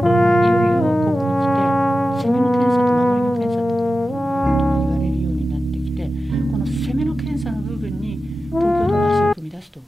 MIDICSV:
0, 0, Header, 1, 3, 480
1, 0, Start_track
1, 0, Tempo, 1107011
1, 6, Time_signature, 4, 2, 24, 8
1, 4046, End_track
2, 0, Start_track
2, 0, Title_t, "Trombone"
2, 0, Program_c, 0, 57
2, 14, Note_on_c, 0, 65, 102
2, 352, Note_on_c, 0, 63, 86
2, 358, Note_off_c, 0, 65, 0
2, 501, Note_on_c, 0, 61, 96
2, 507, Note_off_c, 0, 63, 0
2, 970, Note_off_c, 0, 61, 0
2, 972, Note_on_c, 0, 59, 93
2, 1459, Note_on_c, 0, 58, 71
2, 1466, Note_off_c, 0, 59, 0
2, 1781, Note_on_c, 0, 61, 85
2, 1787, Note_off_c, 0, 58, 0
2, 2254, Note_off_c, 0, 61, 0
2, 3699, Note_on_c, 0, 65, 88
2, 3858, Note_on_c, 0, 68, 95
2, 3864, Note_off_c, 0, 65, 0
2, 4046, Note_off_c, 0, 68, 0
2, 4046, End_track
3, 0, Start_track
3, 0, Title_t, "Tine electric piano"
3, 0, Program_c, 1, 4
3, 0, Control_c, 1, 64, 127
3, 6, Note_on_c, 1, 44, 47
3, 11, Control_c, 1, 64, 0
3, 14, Note_on_c, 1, 51, 41
3, 16, Note_on_c, 1, 54, 41
3, 24, Note_on_c, 1, 47, 44
3, 26, Note_on_c, 1, 70, 53
3, 94, Control_c, 1, 64, 127
3, 1920, Note_off_c, 1, 44, 0
3, 1920, Note_on_c, 1, 37, 42
3, 1924, Note_off_c, 1, 51, 0
3, 1924, Note_on_c, 1, 49, 42
3, 1925, Note_off_c, 1, 54, 0
3, 1926, Control_c, 1, 64, 0
3, 1929, Note_off_c, 1, 47, 0
3, 1929, Note_on_c, 1, 53, 37
3, 1930, Note_off_c, 1, 70, 0
3, 1931, Note_on_c, 1, 59, 38
3, 1937, Note_on_c, 1, 63, 55
3, 1995, Control_c, 1, 64, 127
3, 2725, Note_off_c, 1, 49, 0
3, 2731, Note_on_c, 1, 49, 36
3, 2739, Note_on_c, 1, 51, 36
3, 2741, Note_on_c, 1, 58, 31
3, 2747, Note_on_c, 1, 61, 43
3, 3824, Note_on_c, 1, 42, 37
3, 3832, Note_off_c, 1, 49, 0
3, 3837, Note_on_c, 1, 49, 37
3, 3845, Note_off_c, 1, 37, 0
3, 3848, Note_on_c, 1, 56, 38
3, 3849, Note_off_c, 1, 53, 0
3, 3850, Note_off_c, 1, 51, 0
3, 3850, Note_off_c, 1, 59, 0
3, 3850, Control_c, 1, 64, 0
3, 3851, Note_off_c, 1, 58, 0
3, 3853, Note_off_c, 1, 63, 0
3, 3854, Note_off_c, 1, 61, 0
3, 3859, Note_on_c, 1, 58, 35
3, 3873, Note_on_c, 1, 75, 46
3, 3927, Control_c, 1, 64, 127
3, 4046, Note_off_c, 1, 42, 0
3, 4046, Note_off_c, 1, 49, 0
3, 4046, Note_off_c, 1, 56, 0
3, 4046, Note_off_c, 1, 58, 0
3, 4046, Note_off_c, 1, 75, 0
3, 4046, End_track
0, 0, End_of_file